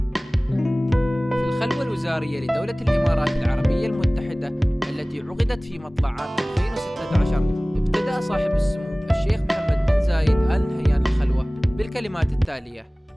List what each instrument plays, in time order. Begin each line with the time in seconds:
Already playing: tine electric piano D3 A3 B3 F#4, grand piano A4
0.15 cross-stick
0.34 kick
0.49 tine electric piano C3 G3
0.55 tine electric piano B3 D#4
0.65 tine electric piano E4
0.92 grand piano B4, kick
1.31 grand piano B4
1.71 cross-stick
2.49 grand piano E5
2.85 tine electric piano C3 G3 B3, grand piano D5, kick
2.90 tine electric piano E4
3.06 kick
3.27 cross-stick
3.45 kick
3.60 tine electric piano D3 A3
3.65 tine electric piano C4, grand piano C5, kick
3.70 tine electric piano F4
4.04 kick
4.62 kick
4.82 cross-stick
5.40 kick
5.98 kick
6.18 steel-string acoustic guitar A3 F4
6.38 steel-string acoustic guitar B3 G4, cross-stick
6.57 steel-string acoustic guitar C4 A4, kick
6.76 steel-string acoustic guitar D4 B4
6.96 steel-string acoustic guitar E4 C5
7.11 tine electric piano E3 G3
7.15 sub bass E1, tine electric piano D4, kick
7.20 tine electric piano F#4
7.74 sub bass D1
7.94 grand piano B4, cross-stick
8.32 sub bass F#1, grand piano D5
8.52 sub bass F#1
8.91 sub bass F#1
9.10 sub bass F#1, grand piano E5, kick
9.30 kick
9.49 grand piano E5, cross-stick
9.69 sub bass G1, kick
9.88 sub bass A1, grand piano D5, kick
10.22 tine electric piano D3 A3
10.27 sub bass B1, tine electric piano B3, grand piano A4, kick
10.32 tine electric piano F#4
10.86 sub bass B1, kick
11.06 sub bass A1, cross-stick
11.64 sub bass G1, kick
12.22 sub bass F#1, kick
12.42 kick